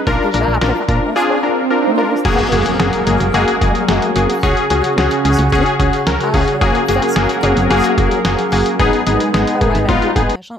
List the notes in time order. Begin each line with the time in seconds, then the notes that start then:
Already playing: swell
0.07 A#1 D4 F4 A#4, kick, closed hi-hat
0.34 A#1 D4 F4 A#4, closed hi-hat
0.48 A#1
0.61 A#1 D4 F4 F#4 A#4, snare, closed hi-hat
0.75 F4
0.89 A#2 D4 F4 A#4, kick, closed hi-hat
1.02 D4
1.16 D4 F4 G#4
1.43 D4 F4 A#4
1.70 D4 F4 A#4
1.84 D#4
1.98 D4 F4 A#4
2.11 D4
2.25 F#1 F#3 A#3 C#4 F#4 G#4 A#4, kick, closed hi-hat, crash, impact
2.39 closed hi-hat
2.52 F#1 A#3 F#4 G#4, closed hi-hat
2.66 closed hi-hat
2.79 F#1 A#3 F#4 G#4, snare, closed hi-hat
2.93 closed hi-hat
3.07 F#1 A#3 F#4 G#4, closed hi-hat
3.20 F#1, closed hi-hat
3.34 F#1 A#3 F#4 G#4, closed hi-hat
3.48 closed hi-hat
3.61 F#1 A#3 F#4 G#4, kick, closed hi-hat
3.75 closed hi-hat
3.89 F#1 A#3 F#4 G#4, snare, closed hi-hat
4.02 closed hi-hat
4.16 F#1 A#3 F#4 G#4, closed hi-hat
4.30 closed hi-hat
4.43 C#2 C#3 C#4 F#4 G#4, kick, closed hi-hat
4.57 closed hi-hat
4.70 C#2 C#4 F#4 G#4, closed hi-hat
4.84 closed hi-hat
4.98 C#2 C#4 F#4 G#4, snare, closed hi-hat
5.11 closed hi-hat
5.25 C#2 C#4 F#4 G#4, closed hi-hat
5.39 C#2, closed hi-hat
5.52 C#2 C#4 F#4 G#4, kick, closed hi-hat
5.66 closed hi-hat
5.80 C#2 C#4 F#4 G#4, kick, closed hi-hat
5.93 closed hi-hat
6.07 C#2 C#4 F#4 A#4, snare, closed hi-hat
6.20 closed hi-hat
6.34 C#2 C#4 F#4 G#4, kick, open hi-hat
6.48 closed hi-hat
6.61 F#1 F#3 A#3 F#4 G#4 A#4, kick, closed hi-hat
6.75 closed hi-hat
6.88 F#1 A#3 F#4 G#4, closed hi-hat
7.02 closed hi-hat
7.16 F#1 A#3 F#4 G#4, snare, closed hi-hat
7.29 closed hi-hat
7.43 F#1 A#3 F#4 G#4, closed hi-hat
7.57 F#1, closed hi-hat
7.70 F#1 A#3 F#4 G#4, closed hi-hat
7.84 closed hi-hat
7.98 F#1 A#3 F#4 G#4, kick, closed hi-hat
8.11 closed hi-hat
8.25 F#1 A#3 F#4 G#4, snare, closed hi-hat
8.39 closed hi-hat
8.52 F#1 A#3 F#4 G#4, open hi-hat
8.66 closed hi-hat
8.79 G#1 G#3 B3 D#4 G#4, kick, closed hi-hat
8.93 closed hi-hat
9.07 G#1 B3 D#4 G#4, closed hi-hat
9.20 closed hi-hat
9.34 G#1 B3 D#4 G#4, snare, closed hi-hat
9.47 closed hi-hat
9.61 G#1 B3 D#4 G#4, kick, closed hi-hat
9.75 G#1, closed hi-hat
9.89 G#1 B3 D#4 F4, kick, closed hi-hat
10.02 closed hi-hat
10.16 G#1 B3 D#4 G#4, kick, closed hi-hat
10.29 closed hi-hat